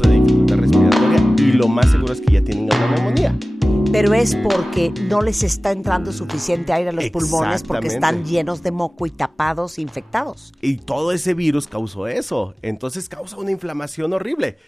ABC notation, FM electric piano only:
X:1
M:4/4
L:1/16
Q:"Swing 16ths" 1/4=67
K:C#m
V:1 name="FM electric piano"
[A,B,CDF]3 [A,B,CDF]12- [A,B,CDF] | [G,B,DEF]3 [G,B,DEF]6- [G,B,DEF] [G,B,DEG]6 | [G,B,CEF]3 [G,B,CEF]12- [G,B,CEF] | [G,^B,DFG]3 [G,B,DFG]6- [G,B,DFG] z [G,B,DFG] z4 |]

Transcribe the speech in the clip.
de dificultad respiratoria y lo más seguro es que ya tienen una neumonía. Pero es porque no les está entrando suficiente aire a los pulmones porque están llenos de moco y tapados, infectados. Y todo ese virus causó eso. Entonces causa una inflamación horrible.